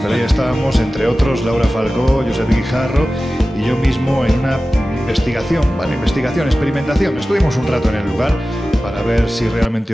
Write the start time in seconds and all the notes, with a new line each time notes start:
0.08 G2 D#3 G3 A#3 D#4 F4 A4, open hi-hat
0.30 A#1 D#4 G4, kick, hi-hat pedal, ride
0.52 G1 D#3 G3 A#3 D#4 G4 A#4, open hi-hat
0.75 D#4 G4, kick, snare, hi-hat pedal, ride
0.86 G3 A#3 D#4
0.97 A1 G4 A#4, open hi-hat
1.19 A#1 A#2 D3 F3 A#3 D4 F4, kick, hi-hat pedal, ride
1.42 open hi-hat
1.51 C2 F4 A4
1.63 D3 F3 A#3 D4 F4 A#4, kick, snare, hi-hat pedal, ride
1.84 A#1 D3 F3 A4 C5, open hi-hat
1.88 A#3 D4
2.08 D2, kick, hi-hat pedal, ride
2.28 A#1 A#2 D3 F3 G4 A#4, open hi-hat
2.33 A#3 D4
2.51 C2 D4 F4, kick, snare, hi-hat pedal, ride
2.62 F3 A#3 D4
2.73 G1 D4 F4, open hi-hat
2.96 F1 F3 A3 C4 F4, kick, ride
3.18 F3 A3 C4 F4, open hi-hat
3.30 D#4 G4
3.40 A1 F4 A4, kick, snare, hi-hat pedal, ride
3.61 A1 F3 A3 C4 F4 G4 A#4, open hi-hat
3.84 F2 F3 A3 C4 F4 A4, kick, hi-hat pedal, ride
3.89 F4
4.06 F1 F3 A3 C4 A4 C5, open hi-hat
4.10 F4
4.29 G1 F4 A4, kick, snare, hi-hat pedal, ride
4.40 A3 C4 F4
4.50 F1 A4 C5, open hi-hat
4.73 F1 F3 A#3 D4 F4 G4, kick, hi-hat pedal, ride
4.94 F3 A#3 D4 F4, open hi-hat
5.07 F4 A4
5.18 G1 F4 A#4, kick, snare, hi-hat pedal, ride
5.39 F1 F3 A#3 D4 F4 A4 C5, open hi-hat
5.62 F2 F3 A#3 D4 F4, kick, hi-hat pedal, ride
5.85 D2 F3 A#3 D4 F4 G4 A#4, open hi-hat
6.07 A#1 D4 G4, kick, snare, hi-hat pedal, ride
6.18 A#3 D4 F4
6.29 D2 D4 F4, open hi-hat
6.51 D#2 D#3 A#3 D#4 G4, kick, hi-hat pedal, ride
6.73 D#3 A#3 D#4 G4, open hi-hat
6.85 D4 F4
6.96 G2 D#4 G4, kick, snare, hi-hat pedal, ride
7.18 G2 D#3 A#3 D#4 F4 G4 A4, open hi-hat
7.39 D#3 A#3 D#4 G4, kick, hi-hat pedal, ride
7.61 D#2 D#3 A#3 D#4 G4 A#4, open hi-hat
7.85 F2 D#4 G4, kick, snare, hi-hat pedal, ride
7.96 A#3 D#4 G4
8.07 D#2 G4 A#4, open hi-hat
8.28 A#1 F3 A#3 D4 F4, kick, hi-hat pedal, ride
8.50 F3 A#3 D4 F4, open hi-hat
8.62 D#4 G4
8.73 C2 F4 C5, kick, snare, hi-hat pedal, ride
8.95 A#1 A#2 F3 A#3 D4 F4 G4 A#4, open hi-hat
9.17 A#2 F3 A#3 D4 F4, kick, hi-hat pedal, ride
9.39 A#1 F3 A#3 D4 F4 A4, open hi-hat
9.62 snare, hi-hat pedal, ride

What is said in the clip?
pero ahí estábamos, entre otros, Laura Falcó, Josep Guijarro y yo mismo en una investigación, bueno, investigación, experimentación. Estuvimos un rato en el lugar para ver si realmente